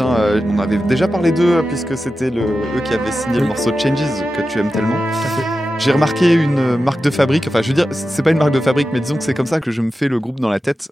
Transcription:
<<
  \new Staff \with { instrumentName = "Analog synth pad" } { \time 6/8 \key a \minor \tempo 4. = 51 << { <e' b'>2. | <f' d''>2. | <e' c''>2. | <d' d''>2. | } \\ { b2. | a2.~ | a2. | a2. | } >> }
  \new Staff \with { instrumentName = "Felt piano" } { \time 6/8 \key a \minor e,4. <gis e' b'>4. | d,4. <a f' d''>4. | a,4. <a e' c''>4. | g,4. <a a' d''>4. | }
  \new Staff \with { instrumentName = "Cello" } { \time 6/8 \key a \minor gis4. b4 r8 | c'4. d'4. | e'4. c'4 f8 | g4. b4 a8 | }
>>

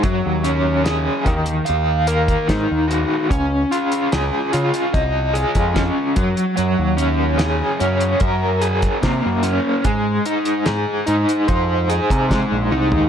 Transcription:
<<
  \new Staff \with { instrumentName = "Overdriven electric guitar" } { \time 4/4 \key ges \lydian \tempo 4 = 73 ges8 des'8 aes'8 ees8 f''8 bes'8 ees'8 ges'8 | des'8 f'8 aes'8 f'8 ees''8 aes'8 des'8 ges8 | ges8 des'8 aes'8 des'8 bes'8 aes'8 bes8 des'8 | aes8 ees'8 aes'8 ees'8 c''8 aes'8 aes8 ees'8 | }
  \new Staff \with { instrumentName = "Picked electric bass" } { \clef bass \time 4/4 \key ges \lydian ges,16 ees,4~ ees,16 ees,8 ees,4 aes,16 ees,8 r16 | des,8 r8 des,16 r16 des16 r16 c,8. f,8 r16 ges,16 r16 | ges,16 ees,4~ ees,16 ges,8 ges,4 c16 ges,8 r16 | aes,8 r8 aes,16 r16 aes,16 r16 f,8. c8 bes,,16 c,16 ees,16 | }
  \new DrumStaff \with { instrumentName = "Drums" } \drummode { \time 4/4 <hh bd>8 hh8 <hh sn>8 <hh bd>16 hh16 hh8 hh16 <hh bd>16 <hh bd sn>8 hh8 | <hh bd>8 hh16 hh16 <hh sn>8 hh16 hh16 <hh bd>8 hh16 <hh bd>16 <hh bd sn>8 <hh bd>16 hh16 | hh8 hh8 <hh sn>8 hh16 hh16 <hh bd>8 hh16 <hh bd>16 <hh bd sn>8 hh8 | <hh bd>8 hh16 hh16 <hh sn>8 hh16 hh16 <hh bd>8 hh16 <hh bd>16 <hh bd sn>8 tommh16 tomfh16 | }
>>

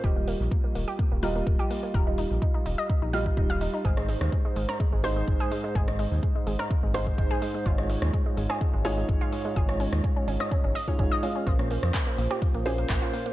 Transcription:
<<
  \new Staff \with { instrumentName = "Felt piano" } { \time 4/4 \key ees \mixolydian \tempo 4 = 126 <g f' ees''>2~ <g f' ees''>8 <g f' ees''>4. | <g f' ees''>2~ <g f' ees''>8 <g f' ees''>4. | <aes, aes ees' c''>2~ <aes, aes ees' c''>8 <aes, aes ees' c''>4. | <aes ees'>2~ <aes ees'>8 <aes, aes ees' c''>4. |
<f' des''>2~ <f' des''>8 <aes, aes f' des''>4. | <aes, aes f' des''>2~ <aes, aes f' des''>8 r16 <aes, aes f' des''>8. <aes f' f''>8 | <bes, bes des' c''>2~ <bes, bes des' c''>8 <bes, bes des' c''>4. | }
  \new Staff \with { instrumentName = "Synth arpeggio sound" } { \time 4/4 \key ees \mixolydian g'16 bes16 bes16 r16 bes16 bes16 bes16 g'16 bes16 bes16 bes'16 bes16 bes16 g'16 bes16 bes16 | bes'16 ees'16 ees'16 r16 ees'16 ees'16 ees'16 ees''16 ees'16 ees'16 f''16 ees'16 ees'16 f''16 ees'16 ees'16 | aes'16 aes16 aes16 r16 aes16 aes16 aes16 bes'16 aes16 aes16 c''16 aes16 aes16 aes'16 aes16 aes16 | aes'16 aes16 aes16 r16 aes16 aes16 aes16 bes'16 aes16 aes16 c''16 aes16 aes16 aes'16 aes16 aes16 |
f'16 aes16 aes16 r16 aes16 aes16 aes16 aes'16 aes16 aes16 aes'16 aes16 aes16 f'16 aes16 aes16 | aes'16 des'16 des'16 r16 des'16 des'16 des'16 ees''16 des'16 des'16 ees''16 des'16 des'16 ees''16 des'16 des'16 | f'16 bes16 bes16 r16 bes16 bes16 bes16 g'16 bes16 bes16 aes'16 bes16 bes16 f'16 bes16 bes16 | }
  \new Staff \with { instrumentName = "Analog synth bass" } { \clef bass \time 4/4 \key ees \mixolydian ees,,8. bes,,16 r8 ees,,16 r8 ees,,8. ees,,16 r8. | ees,,8. bes,,16 r8 ees,,16 r8 bes,,8. ees,,8. r16 | aes,,8. ees,16 r8 aes,,16 r8 aes,,8. aes,,16 r8. | aes,,8. ees,16 r8 aes,,16 r8 aes,,8. aes,,16 r8. |
aes,,8. ees,16 r8 aes,,16 r8 aes,,8. aes,,16 r8. | aes,,8. ees,16 r8 aes,,16 r8 aes,,16 r8 aes,,16 r8. | bes,,8. f,16 r8 bes,,16 r8 bes,,8. bes,,16 r8. | }
  \new DrumStaff \with { instrumentName = "Drums" } \drummode { \time 4/4 bd8 hho8 bd8 hho8 bd8 hho8 bd8 hho8 | bd8 hho8 bd8 hho8 bd8 hho16 bd16 bd8 hho8 | bd16 ss16 hho16 ss16 bd8 hho16 ss16 bd8 hho8 bd8 hho8 | bd16 ss16 hho8 bd8 hho16 ss16 bd8 hho16 bd16 bd8 hho8 |
bd16 ss16 hho16 ss16 bd8 hho16 ss16 bd8 hho8 bd8 hho8 | bd16 ss16 hho16 ss16 bd8 hho16 ss16 bd8 hho16 bd16 bd8 hho8 | <hh bd>16 <hh ss>16 hho16 <hh ss>16 <hc hh bd>16 hh16 hho16 <hh ss>16 <hh bd>16 hh16 hho16 hh16 <hc hh bd>16 hh16 hho16 hh16 | }
>>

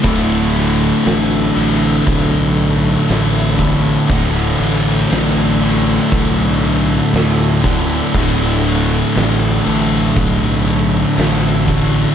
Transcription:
<<
  \new Staff \with { instrumentName = "Tonewheel organ" } { \clef bass \time 4/4 \key c \major \tempo 4 = 59 <d e a>1~ | <d e a>1~ | <d e a>1 | }
  \new Staff \with { instrumentName = "Distorted electric guitar" } { \clef bass \time 4/4 \key c \major <d, a, d>2.~ <d, a, d>8 <d, a, d>8 | <d, a, d>2.~ <d, a, d>8 <d, a, d>8 | <d, a, d>2.~ <d, a, d>8 <d, a, d>8 | }
  \new Staff \with { instrumentName = "Distorted electric guitar" } { \clef bass \time 4/4 \key c \major <d, a, d>1 | <d, a, d>1 | <d, a, d>1 | }
  \new Staff \with { instrumentName = "Distorted electric guitar" } { \clef bass \time 4/4 \key c \major <d, a, d>4. <d, a, d>4. <d, a, d>4 | <d, a, d>4. <d, a, d>4. <d, a, d>4 | <d, a, d>4. <d, a, d>4. <d, a, d>4 | }
  \new Staff \with { instrumentName = "Fingered electric bass" } { \clef bass \time 4/4 \key c \major d,,4 a,,8 a,,8 b,,4 a,,4 | d,,8 a,,8 a,,4 b,,4 d,4 | d,,4 a,,8 a,,8 b,,4 a,,4 | }
  \new DrumStaff \with { instrumentName = "Drums" } \drummode { \time 4/4 <cymc bd>8 <cymc sn>8 <cymc sn>8 cymc8 <cymc bd>8 cymc8 <cymc sn>8 <cymc bd>8 | <cymc bd>8 <cymc sn>8 <cymc sn>8 cymc8 <cymc bd>8 cymc8 <cymc sn>8 <cymc bd>8 | <cymc bd>8 cymc8 <cymc sn>8 cymc8 <cymc bd>8 cymc8 <cymc sn>8 <cymc bd>8 | }
>>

